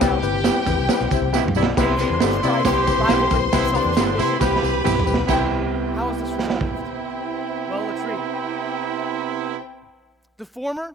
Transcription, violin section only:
0, 0, Header, 1, 2, 480
1, 0, Start_track
1, 0, Key_signature, 0, "major"
1, 0, Tempo, 440205
1, 14, Time_signature, 4, 2, 24, 8
1, 11910, End_track
2, 0, Start_track
2, 0, Title_t, "Violin section"
2, 0, Program_c, 0, 48
2, 10, Note_on_c, 0, 79, 100
2, 16, Note_on_c, 0, 67, 97
2, 1655, Note_off_c, 0, 79, 0
2, 1658, Note_off_c, 0, 67, 0
2, 1926, Note_on_c, 0, 72, 85
2, 1931, Note_on_c, 0, 84, 96
2, 4761, Note_off_c, 0, 72, 0
2, 4764, Note_off_c, 0, 84, 0
2, 4799, Note_on_c, 0, 83, 93
2, 4810, Note_on_c, 0, 71, 84
2, 5744, Note_off_c, 0, 83, 0
2, 5750, Note_off_c, 0, 71, 0
2, 5777, Note_on_c, 0, 79, 91
2, 5783, Note_on_c, 0, 60, 82
2, 5784, Note_on_c, 0, 64, 87
2, 10446, Note_off_c, 0, 79, 0
2, 10450, Note_off_c, 0, 60, 0
2, 10450, Note_off_c, 0, 64, 0
2, 11910, End_track
0, 0, End_of_file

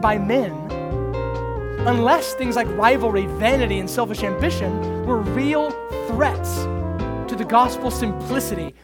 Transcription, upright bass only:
0, 0, Header, 1, 2, 480
1, 0, Start_track
1, 0, Tempo, 434783
1, 44, Time_signature, 4, 2, 24, 8
1, 9590, End_track
2, 0, Start_track
2, 0, Title_t, "Upright bass"
2, 0, Program_c, 0, 32
2, 39, Note_on_c, 0, 39, 87
2, 265, Note_off_c, 0, 39, 0
2, 1003, Note_on_c, 0, 34, 77
2, 1920, Note_off_c, 0, 34, 0
2, 1963, Note_on_c, 0, 32, 88
2, 2187, Note_off_c, 0, 32, 0
2, 2926, Note_on_c, 0, 39, 80
2, 3842, Note_off_c, 0, 39, 0
2, 3882, Note_on_c, 0, 36, 84
2, 4107, Note_off_c, 0, 36, 0
2, 4840, Note_on_c, 0, 41, 76
2, 5758, Note_off_c, 0, 41, 0
2, 5801, Note_on_c, 0, 34, 83
2, 6026, Note_off_c, 0, 34, 0
2, 6760, Note_on_c, 0, 41, 80
2, 7678, Note_off_c, 0, 41, 0
2, 7719, Note_on_c, 0, 33, 85
2, 7945, Note_off_c, 0, 33, 0
2, 8679, Note_on_c, 0, 38, 82
2, 9590, Note_off_c, 0, 38, 0
2, 9590, End_track
0, 0, End_of_file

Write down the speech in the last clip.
by men unless things like rivalry, vanity, and selfish ambition were real threats to the gospel simplicity